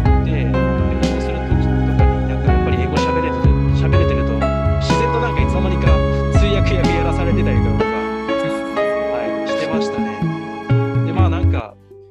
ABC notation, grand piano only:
X:1
M:4/4
L:1/16
Q:1/4=62
K:C#m
V:1 name="Grand piano"
G2 ^B4 z2 G2 F2 =B4 | c2 e2 B4 c2 e2 G4 | A2 c2 d3 c6 z3 |]